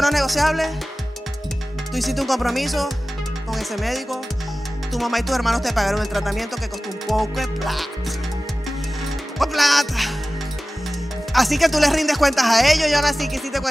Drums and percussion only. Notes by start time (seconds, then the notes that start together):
0.04 struck metal
0.12 kick, closed hi-hat
0.29 struck metal
0.39 kick, closed hi-hat, tambourine
0.46 closed hi-hat
0.64 struck metal
0.81 snare, closed hi-hat
0.99 kick, closed hi-hat, tambourine, struck metal
1.16 closed hi-hat
1.26 kick, tambourine, struck metal
1.34 closed hi-hat
1.44 tambourine
1.51 kick, closed hi-hat
1.61 struck metal
1.79 struck metal
1.86 closed hi-hat
2.04 struck metal
2.08 tambourine
2.21 snare, closed hi-hat, struck metal
2.49 tambourine, struck metal
2.56 closed hi-hat
2.66 struck metal
2.74 closed hi-hat
2.91 kick, closed hi-hat, struck metal
3.08 struck metal
3.26 closed hi-hat
3.36 struck metal
3.53 tambourine, struck metal
3.61 snare, closed hi-hat
3.70 tambourine
3.78 kick, struck metal
3.96 closed hi-hat, struck metal
4.13 closed hi-hat
4.23 tambourine, struck metal
4.31 kick, closed hi-hat
4.40 struck metal
4.65 closed hi-hat, struck metal
4.83 struck metal
4.93 tambourine
5.00 snare, closed hi-hat
5.10 struck metal
5.27 tambourine, struck metal
5.35 closed hi-hat
5.52 closed hi-hat, struck metal
5.70 kick, closed hi-hat, struck metal
5.97 kick, struck metal
6.05 closed hi-hat
6.15 tambourine, struck metal
6.32 tambourine
6.39 snare, closed hi-hat, struck metal
6.49 tambourine
6.57 kick, struck metal
6.74 closed hi-hat
6.84 struck metal
6.91 closed hi-hat
7.01 tambourine, struck metal
7.09 kick, closed hi-hat
7.18 struck metal
7.36 struck metal
7.38 struck metal
7.42 closed hi-hat, struck metal
7.62 struck metal
7.71 tambourine
7.79 snare, closed hi-hat, struck metal
8.06 tambourine, struck metal
8.14 closed hi-hat
8.24 struck metal
8.32 closed hi-hat
8.49 kick, closed hi-hat, struck metal
8.66 struck metal
8.84 closed hi-hat
8.94 struck metal
8.95 struck metal
8.99 struck metal
9.01 struck metal
9.04 tambourine, struck metal
9.07 struck metal
9.11 struck metal
9.19 snare, closed hi-hat
9.29 tambourine
9.36 kick, struck metal
9.54 struck metal
9.71 closed hi-hat
9.81 tambourine
9.89 kick, closed hi-hat
9.99 struck metal
10.24 closed hi-hat, struck metal
10.41 struck metal
10.51 tambourine
10.59 snare, closed hi-hat
10.68 struck metal
10.86 tambourine, struck metal
10.94 closed hi-hat
11.11 closed hi-hat, struck metal
11.28 kick, closed hi-hat, struck metal
11.55 kick, closed hi-hat, struck metal
11.57 closed hi-hat
11.61 closed hi-hat
11.63 closed hi-hat
11.66 closed hi-hat
11.69 closed hi-hat
11.73 closed hi-hat, tambourine, struck metal
11.75 closed hi-hat
11.78 closed hi-hat
11.90 tambourine
11.98 snare, closed hi-hat, struck metal
12.08 tambourine
12.13 kick, closed hi-hat, tambourine, struck metal
12.19 tambourine
12.33 closed hi-hat
12.42 struck metal
12.50 closed hi-hat
12.60 tambourine, struck metal
12.68 kick, closed hi-hat
12.77 struck metal
12.95 struck metal
13.03 closed hi-hat
13.20 struck metal
13.30 tambourine
13.37 snare, closed hi-hat, struck metal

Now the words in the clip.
no es negociable. Tú hiciste un compromiso con ese médico. Tu mamá y tus hermanos te pagaron el tratamiento que costó un poco de plata. Poco de plata. Así que tú les rindes cuentas a ellos. Yo nací, ¿qué hiciste con